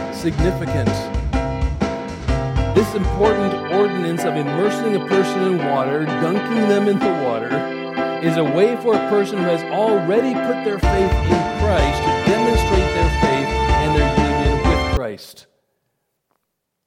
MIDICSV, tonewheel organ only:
0, 0, Header, 1, 2, 480
1, 0, Start_track
1, 0, Tempo, 475059
1, 1352, Time_signature, 4, 2, 24, 8
1, 15126, End_track
2, 0, Start_track
2, 0, Title_t, "Tonewheel organ"
2, 0, Program_c, 0, 16
2, 3252, Note_on_c, 0, 67, 76
2, 3254, Note_on_c, 0, 59, 67
2, 3258, Note_on_c, 0, 50, 69
2, 7055, Note_off_c, 0, 59, 0
2, 7057, Note_off_c, 0, 50, 0
2, 7115, Note_on_c, 0, 60, 65
2, 7117, Note_on_c, 0, 52, 72
2, 10894, Note_off_c, 0, 67, 0
2, 10912, Note_off_c, 0, 60, 0
2, 10913, Note_off_c, 0, 52, 0
2, 10946, Note_on_c, 0, 50, 67
2, 10947, Note_on_c, 0, 57, 62
2, 10951, Note_on_c, 0, 65, 76
2, 14757, Note_off_c, 0, 57, 0
2, 14759, Note_off_c, 0, 65, 0
2, 14792, Note_on_c, 0, 66, 78
2, 14794, Note_on_c, 0, 60, 66
2, 15126, Note_off_c, 0, 50, 0
2, 15126, Note_off_c, 0, 60, 0
2, 15126, Note_off_c, 0, 66, 0
2, 15126, End_track
0, 0, End_of_file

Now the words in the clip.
significant. This important ordinance of immersing a person in water, dunking them in the water, is a way for a person who has already put their faith in Christ to demonstrate their faith and their union with Christ.